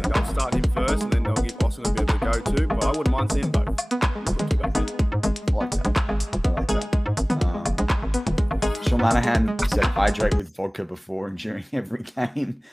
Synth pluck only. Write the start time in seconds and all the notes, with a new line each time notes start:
0.15 G#3
0.52 B3
0.77 G#3
1.01 G#3
1.36 B3
1.61 G#3
1.85 G#3
2.22 B3
2.46 G#3
2.70 G#3
3.06 B3
3.30 G#3
3.54 G#3
3.91 B3
4.15 G#3
4.40 G#3
4.75 B3
4.99 G#3
5.24 G#3
5.61 B3
5.85 G#3
6.09 G#3
6.45 B3
6.69 G#3
6.93 G#3
7.30 B3
7.54 G#3
7.78 G#3
8.14 B3
8.38 G#3
8.62 G#3
8.99 B3
9.24 G#3
9.48 G#3
9.83 B3
10.07 G#3
10.32 G#3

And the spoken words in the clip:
They'll know. start him first, and then they'll give Austin a bit of a go too. But I wouldn't mind seeing both. You can put two back there. I like that. I like that. Um, Sean Manahan said hydrate with vodka before and during every game.